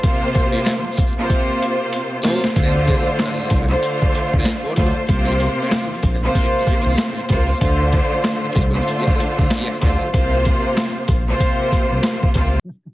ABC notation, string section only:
X:1
M:4/4
L:1/16
Q:"Swing 16ths" 1/4=95
K:Cmix
V:1 name="String section"
[C,B,Fc]6 z [C,B,Fc]6 z [C,B,Fc]2 | [D,A,Fc]6 z [D,A,Fc]6 z [D,A,Fc]2 | [C,B,Fc]6 z [C,B,Fc]6 z [C,B,Fc]2 | [D,A,Fc]6 z [D,A,Fc]6 z [D,A,Fc]2 |
[C,B,Fc]6 z [C,B,Fc]6 z [C,B,Fc]2 |]